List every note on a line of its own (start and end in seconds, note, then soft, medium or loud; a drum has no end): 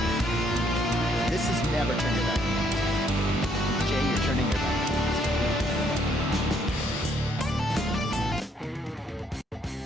0.00 0.17 D2 loud
0.00 0.18 D2 medium
0.00 0.18 A2 loud
0.00 0.18 A2 medium
0.00 0.18 D3 loud
0.00 0.19 D3 medium
0.00 0.18 A3 loud
0.00 0.18 E4 medium
0.00 0.17 F#4 medium
0.00 0.18 F#4 loud
0.00 6.62 D5 medium
0.00 0.17 E5 medium
0.00 0.17 A5 medium
0.19 0.45 A#1 loud
0.19 2.33 A#2 loud
0.19 0.54 A#2 loud
0.19 2.34 F3 loud
0.19 0.55 F3 loud
0.19 2.34 A#3 loud
0.19 0.55 A#3 loud
0.19 2.36 D4 loud
0.19 1.60 F4 medium
0.19 2.34 F4 loud
0.19 2.34 A#4 loud
0.19 1.10 F5 loud
0.19 kick loud
0.19 ride loud
0.54 0.80 A#1 loud
0.54 0.90 A#2 medium
0.54 0.91 F3 medium
0.54 0.91 A#3 medium
0.54 ride medium
0.90 1.16 A#1 medium
0.90 1.26 A#2 medium
0.90 1.27 F3 loud
0.90 1.28 A#3 loud
0.90 ride medium
1.10 1.59 E5 loud
1.27 1.53 A#1 loud
1.27 1.62 A#2 medium
1.27 1.63 F3 loud
1.27 1.63 A#3 loud
1.27 kick medium
1.27 snare loud
1.27 ride loud
1.62 1.88 A#1 medium
1.62 1.98 A#2 loud
1.62 1.99 F3 loud
1.62 1.99 A#3 loud
1.62 ride medium
1.99 2.25 A#1 medium
1.99 2.33 A#2 medium
1.99 2.34 F3 loud
1.99 2.34 A#3 medium
1.99 3.03 E4 medium
1.99 3.03 E5 loud
1.99 ride medium
2.35 2.61 G1 loud
2.35 4.49 G2 loud
2.35 2.71 G2 medium
2.35 4.49 D3 loud
2.35 2.71 D3 medium
2.35 4.49 G3 medium
2.35 2.72 G3 loud
2.35 4.50 G3 medium
2.35 4.50 B3 loud
2.35 5.87 D4 loud
2.35 4.50 G4 loud
2.35 kick loud
2.35 ride medium
2.71 2.97 G1 medium
2.71 3.06 G2 medium
2.71 3.07 D3 medium
2.71 3.08 G3 loud
2.71 ride medium
3.08 3.33 G1 medium
3.08 3.43 G2 medium
3.08 3.44 D3 medium
3.08 3.44 G3 loud
3.08 ride medium
3.43 3.69 G1 medium
3.43 3.78 G2 medium
3.43 3.79 D3 medium
3.43 3.79 G3 loud
3.43 3.77 F#4 loud
3.43 3.81 F#5 loud
3.43 kick medium
3.43 snare loud
3.43 ride loud
3.79 4.05 G1 medium
3.79 4.14 G2 medium
3.79 4.15 D3 medium
3.79 4.16 G3 loud
3.79 4.14 G4 medium
3.79 4.16 G5 loud
3.79 ride medium
4.15 4.41 E1 medium
4.15 4.49 G2 medium
4.15 4.50 D3 medium
4.15 4.50 G3 medium
4.15 4.27 E4 medium
4.15 4.27 E5 loud
4.15 ride medium
4.51 4.77 D1 loud
4.51 4.86 D2 medium
4.51 6.65 D2 loud
4.51 4.87 A2 loud
4.51 6.66 A2 loud
4.51 4.87 D3 loud
4.51 6.66 D3 loud
4.51 6.66 A3 loud
4.51 6.67 F#4 loud
4.51 kick loud
4.51 ride loud
4.55 5.93 D4 medium
4.55 5.93 D5 medium
4.87 5.13 D1 medium
4.87 5.22 D2 medium
4.87 5.22 A2 loud
4.87 5.23 D3 medium
4.87 ride medium
5.23 5.50 D1 medium
5.23 5.57 D2 medium
5.23 5.58 A2 loud
5.23 5.59 D3 medium
5.23 ride medium
5.59 5.85 D1 medium
5.59 5.93 D2 medium
5.59 5.94 A2 loud
5.59 5.94 D3 loud
5.59 kick medium
5.59 snare loud
5.59 ride loud
5.94 6.20 D1 medium
5.94 6.29 D2 medium
5.94 6.30 A2 loud
5.94 6.31 D3 medium
5.94 ride medium
6.30 6.56 D1 loud
6.30 6.65 D2 medium
6.30 6.65 A2 medium
6.30 6.66 D3 medium
6.30 snare medium
6.51 snare loud
6.67 6.90 D1 medium
6.67 7.39 D2 medium
6.67 7.01 D2 medium
6.67 7.40 A2 medium
6.67 7.02 A2 medium
6.67 7.02 D3 medium
6.67 7.05 D3 medium
6.67 7.04 A3 medium
6.67 7.03 F#4 loud
6.67 kick medium
6.67 crash loud
7.03 7.26 D1 medium
7.03 7.36 D2 medium
7.03 7.36 A2 medium
7.03 7.76 D3 medium
7.03 7.75 A3 medium
7.03 7.74 F#4 medium
7.03 closed hi-hat medium
7.39 7.62 D1 medium
7.39 7.72 D2 medium
7.39 7.72 A2 medium
7.39 7.58 D5 medium
7.39 closed hi-hat medium
7.59 7.76 A4 medium
7.74 7.98 D1 medium
7.74 8.07 D2 medium
7.74 8.40 D2 medium
7.74 8.08 A2 medium
7.74 8.11 A2 medium
7.74 8.12 D3 medium
7.74 8.13 A3 medium
7.74 7.94 F4 medium
7.74 8.14 F#4 medium
7.74 snare loud
7.74 closed hi-hat medium
7.94 8.11 D5 medium
8.11 8.34 A1 medium
8.11 8.40 D2 medium
8.11 8.40 A2 medium
8.11 8.40 D3 medium
8.11 8.40 A3 medium
8.11 8.30 A4 medium
8.11 closed hi-hat medium
8.15 8.40 F#4 medium
8.32 8.40 F4 medium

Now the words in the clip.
do. So this is never turn your back on a monster. Jay, you're turning your back on a monster. There's one right behind you.